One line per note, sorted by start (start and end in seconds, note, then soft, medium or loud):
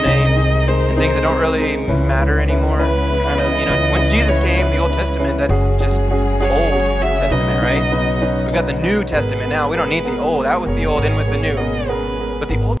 0.00 1.83 C3 medium
0.00 1.83 D#3 medium
0.00 7.25 G#3 medium
0.00 1.84 D#4 medium
0.00 0.70 D#5 loud
0.05 1.83 C2 loud
0.05 0.32 C4 medium
0.05 0.32 D#4 medium
0.05 0.32 G#4 loud
0.05 1.85 A#4 loud
0.36 0.62 C4 medium
0.36 0.62 D#4 medium
0.36 0.62 G#4 medium
0.67 0.93 C4 medium
0.67 0.93 D#4 medium
0.67 0.93 G#4 medium
0.67 0.97 C5 loud
0.96 1.22 C4 medium
0.96 1.23 D#4 medium
0.96 1.23 G#4 loud
0.96 1.62 C5 loud
1.27 1.53 C4 medium
1.27 1.53 D#4 medium
1.27 1.53 G#4 medium
1.58 1.84 C4 medium
1.58 1.84 D#4 medium
1.58 1.84 G#4 medium
1.88 3.65 C#2 loud
1.88 5.46 C#3 medium
1.88 5.46 E3 medium
1.88 5.46 B3 medium
1.88 2.14 C#4 medium
1.88 5.46 E4 medium
1.88 2.14 E4 medium
1.88 2.14 B4 medium
2.19 2.44 C#4 medium
2.19 2.44 E4 medium
2.19 2.44 B4 medium
2.49 2.74 C#4 medium
2.49 2.75 E4 medium
2.49 2.75 B4 medium
2.79 3.04 C#4 medium
2.79 3.04 E4 medium
2.79 3.05 B4 loud
2.79 3.40 B4 loud
3.09 3.34 C#4 medium
3.09 3.35 E4 medium
3.09 3.35 B4 medium
3.39 3.65 C#4 medium
3.39 3.65 E4 medium
3.39 3.65 B4 medium
3.39 4.30 D#5 loud
3.68 5.45 C#2 loud
3.68 3.95 C#4 medium
3.68 3.95 E4 medium
3.68 3.95 B4 medium
3.98 4.24 C#4 medium
3.98 4.24 E4 medium
3.98 4.24 B4 medium
4.29 4.55 C#4 medium
4.29 4.55 E4 medium
4.29 4.55 B4 medium
4.29 4.60 C#5 loud
4.58 4.85 C#4 loud
4.58 4.85 E4 medium
4.58 5.26 B4 loud
4.58 4.85 B4 loud
4.89 5.15 C#4 medium
4.89 5.15 E4 medium
4.89 5.15 B4 medium
5.19 5.45 C#4 medium
5.19 5.45 E4 medium
5.19 5.45 B4 medium
5.49 7.26 F#1 loud
5.49 9.09 C#3 medium
5.49 9.09 F#3 medium
5.49 5.75 C#4 medium
5.49 9.09 F#4 medium
5.49 5.75 F#4 medium
5.49 7.28 G#4 loud
5.49 5.75 G#4 loud
5.80 6.05 C#4 medium
5.80 6.06 F#4 medium
5.80 6.06 G#4 medium
6.11 6.36 C#4 medium
6.11 6.36 F#4 medium
6.11 6.36 G#4 loud
6.40 6.66 C#4 loud
6.40 6.66 F#4 medium
6.40 6.66 G#4 loud
6.40 7.03 C#5 loud
6.72 6.97 C#4 medium
6.72 6.97 F#4 medium
6.72 6.97 G#4 medium
7.02 7.27 C#4 medium
7.02 7.27 F#4 medium
7.02 7.27 G#4 medium
7.02 7.33 E5 loud
7.30 9.09 B1 loud
7.30 9.11 B3 medium
7.30 7.57 C#4 loud
7.30 9.11 D#4 medium
7.30 7.56 D#4 medium
7.30 7.57 B4 loud
7.30 8.52 D#5 loud
7.61 7.87 C#4 medium
7.61 7.87 D#4 medium
7.61 7.87 B4 medium
7.91 8.17 C#4 medium
7.91 8.17 D#4 medium
7.91 8.17 B4 loud
8.21 8.47 C#4 loud
8.21 8.47 D#4 medium
8.21 8.47 B4 loud
8.52 8.78 C#4 medium
8.52 8.78 D#4 medium
8.52 8.78 B4 medium
8.82 9.08 C#4 medium
8.82 9.09 D#4 medium
8.82 9.09 B4 medium
9.12 10.62 G#1 medium
9.12 12.77 A#2 medium
9.12 12.77 B2 medium
9.12 12.77 G#3 medium
9.12 9.39 B3 medium
9.12 10.95 D#4 medium
9.12 12.77 G#4 medium
9.12 9.39 G#4 medium
9.12 9.39 A#4 medium
9.12 9.71 B4 medium
9.43 9.70 B3 medium
9.43 9.70 G#4 medium
9.43 9.70 A#4 medium
9.74 10.01 B3 medium
9.74 10.01 G#4 medium
9.74 10.01 A#4 medium
9.74 10.32 B4 medium
10.05 10.31 B3 medium
10.05 10.31 G#4 medium
10.05 10.32 A#4 medium
10.35 10.62 B3 medium
10.35 10.62 G#4 medium
10.35 10.62 A#4 medium
10.66 10.95 F#1 medium
10.66 10.93 B3 medium
10.66 10.93 G#4 medium
10.66 10.93 A#4 medium
10.66 11.59 C#5 medium
10.97 12.46 G#1 medium
10.97 11.23 B3 medium
10.97 12.77 C#4 medium
10.97 11.23 G#4 medium
10.97 11.24 A#4 medium
11.28 11.54 B3 medium
11.28 11.54 G#4 medium
11.28 11.54 A#4 medium
11.57 11.84 B3 medium
11.57 11.84 G#4 medium
11.57 11.84 A#4 medium
11.57 11.90 D#5 medium
11.88 12.15 B3 medium
11.88 12.16 G#4 medium
11.88 12.16 A#4 medium
11.88 12.58 B4 medium
12.19 12.46 B3 medium
12.19 12.46 G#4 medium
12.19 12.46 A#4 medium
12.50 12.77 G#1 medium
12.50 12.77 B3 medium
12.50 12.77 G#4 medium
12.50 12.77 A#4 medium